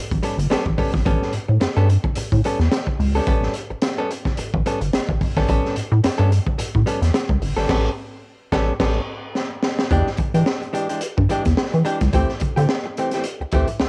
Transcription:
0.11 A1, kick, closed hi-hat
0.22 G3 B3 C#4 A4, closed hi-hat
0.38 G1, muted hollow-body jazz guitar stroke, closed hi-hat
0.50 A1 G3 B3 C#4 A4, snare, closed hi-hat
0.66 A1, muted hollow-body jazz guitar stroke, kick
0.78 G3 B3 C#4 A4, kick, open hi-hat
0.93 G#1, muted hollow-body jazz guitar stroke, kick, snare
1.05 A1 G3 B3 C#4 A4, kick, closed hi-hat
1.22 snare
1.33 A2, closed hi-hat
1.48 A2, muted hollow-body jazz guitar stroke
1.60 G2, muted hollow-body jazz guitar stroke, snare, closed hi-hat
1.77 G2 G3 B3 C#4 A4
1.89 muted hollow-body jazz guitar stroke, closed hi-hat
2.04 muted hollow-body jazz guitar stroke, kick
2.15 A2, muted hollow-body jazz guitar stroke, closed hi-hat
2.32 A2, kick, closed hi-hat
2.44 G3 B3 C#4 A4, closed hi-hat
2.59 E2, muted hollow-body jazz guitar stroke, snare
2.71 muted hollow-body jazz guitar stroke, snare, closed hi-hat
2.87 muted hollow-body jazz guitar stroke, kick
2.99 C#2, open hi-hat
3.15 G3 B3 C#4 A4
3.27 A1 G3 B3 C#4 A4, kick, closed hi-hat
3.43 snare
3.54 closed hi-hat
3.70 A1, muted hollow-body jazz guitar stroke
3.82 muted hollow-body jazz guitar stroke, snare, closed hi-hat
3.98 G3 B3 C#4 A4
4.11 muted hollow-body jazz guitar stroke, closed hi-hat
4.25 muted hollow-body jazz guitar stroke, kick, snare
4.37 A1, muted hollow-body jazz guitar stroke, closed hi-hat
4.54 A1, kick
4.66 G3 B3 C#4 A4, closed hi-hat
4.81 G1, muted hollow-body jazz guitar stroke, closed hi-hat
4.93 A1, muted hollow-body jazz guitar stroke, snare, closed hi-hat
5.08 A1, muted hollow-body jazz guitar stroke, kick
5.21 kick, open hi-hat
5.36 G#1 G3 B3 C#4 A4, kick, snare
5.48 A1 G3 B3 C#4 A4, kick, closed hi-hat
5.65 snare
5.76 A2, closed hi-hat
5.92 A2, muted hollow-body jazz guitar stroke
6.04 G2, muted hollow-body jazz guitar stroke, snare, closed hi-hat
6.18 G2 G3 B3 C#4 A4
6.31 muted hollow-body jazz guitar stroke, closed hi-hat
6.47 muted hollow-body jazz guitar stroke, kick
6.58 A2, muted hollow-body jazz guitar stroke, closed hi-hat
6.75 A2, kick
6.86 G3 B3 C#4 A4, closed hi-hat
7.02 E2, muted hollow-body jazz guitar stroke, snare, closed hi-hat
7.13 muted hollow-body jazz guitar stroke, snare, closed hi-hat
7.29 C#2, muted hollow-body jazz guitar stroke, kick
7.42 G1, open hi-hat
7.57 G#1 G3 B3 C#4 A4, snare
7.69 A1 G3 B3 C#4 A4, kick, snare, crash
8.52 A1 G3 B3 C#4 A4, kick, snare
8.80 A1 G3 B3 C#4 A4, kick, snare, crash
9.35 snare
9.63 snare
9.79 snare
9.91 E2 E3 G#3 D4 G4, kick, closed hi-hat
10.07 snare
10.17 E3, muted hollow-body jazz guitar stroke, kick, closed hi-hat
10.34 E3 G#3 D4 G4, closed hi-hat
10.46 muted hollow-body jazz guitar stroke, snare
10.62 muted hollow-body jazz guitar stroke, closed hi-hat
10.73 E3 G#3 D4 G4, closed hi-hat
10.89 E3 G#3 D4 G4, closed hi-hat
11.01 closed hi-hat
11.17 G2, muted hollow-body jazz guitar stroke, kick
11.29 E3 G#3 D4 G4, closed hi-hat
11.45 E2, muted hollow-body jazz guitar stroke, kick, snare, closed hi-hat
11.57 snare
11.72 E3, muted hollow-body jazz guitar stroke, closed hi-hat
11.85 E3 G#3 D4 G4, closed hi-hat
12.00 C#2, muted hollow-body jazz guitar stroke, kick, snare, closed hi-hat
12.13 D2 E3 A3 C4 G4, kick, closed hi-hat
12.29 snare
12.40 D3, muted hollow-body jazz guitar stroke, kick, closed hi-hat
12.56 D3 E3 A3 C4 G4, closed hi-hat
12.69 muted hollow-body jazz guitar stroke, snare
12.86 muted hollow-body jazz guitar stroke
12.97 E3 A3 C4 G4, closed hi-hat
13.11 A3 C4 G4, snare, closed hi-hat
13.15 E3
13.24 closed hi-hat
13.40 D2, muted hollow-body jazz guitar stroke
13.52 D2 E3 A3 C4 G4, kick, closed hi-hat
13.68 muted hollow-body jazz guitar stroke, closed hi-hat
13.80 D2, muted hollow-body jazz guitar stroke, snare

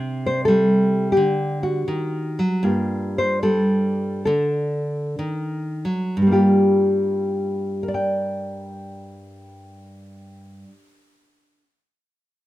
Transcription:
Already playing: C3
0.26 C5
0.45 G3 A4
1.12 G4
1.17 D3
1.63 F#4
1.88 D#3
2.39 F#3
2.63 G2 A#3 F4 G4
3.18 C5
3.43 G3 A4
4.25 D3 A4
5.19 D#3
5.85 F#3
6.17 G2
6.22 G3
6.27 A#3
6.32 F4 G4
7.83 A#4
7.88 D5
7.94 G5

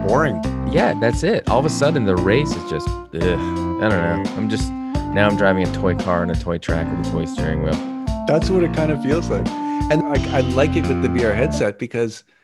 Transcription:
Already playing: A1 A3
0.08 C4, closed hi-hat
0.43 C2 C4, closed hi-hat
0.77 D4, snare, closed hi-hat
1.13 kick, closed hi-hat
1.47 A#1 C4 E4, kick, closed hi-hat
1.65 A#1
1.82 D4, snare, closed hi-hat
2.15 A#1 D4 E4, closed hi-hat
2.50 F4, snare, closed hi-hat
2.87 kick, closed hi-hat
3.19 C2 D4 E4, kick, closed hi-hat
3.39 F2
3.56 C4, closed hi-hat
3.90 G2 C4 D4, closed hi-hat
4.24 C4, snare, closed hi-hat
4.60 kick, closed hi-hat
4.93 G1 D4, kick, closed hi-hat
5.12 G1
5.29 C4, closed hi-hat
5.63 G1 C4, snare, closed hi-hat
5.97 A#3, snare, closed hi-hat
6.34 kick, closed hi-hat
6.67 F1 C4 D4, kick, closed hi-hat
6.85 A1
7.04 C4, closed hi-hat
7.36 C2 A#3 C4, closed hi-hat
7.71 C4, snare, closed hi-hat
8.06 A3, kick, closed hi-hat
8.42 A#1 A#3 E4, kick, closed hi-hat
8.59 A#1
8.76 D4, closed hi-hat
9.11 A#1 D4, closed hi-hat
9.46 D4, snare, closed hi-hat
9.80 kick, closed hi-hat
10.15 F1 C4 E4, kick, crash
10.50 closed hi-hat
10.84 F2 F4, closed hi-hat
11.18 D2 A3, snare, closed hi-hat
11.53 D4, closed hi-hat

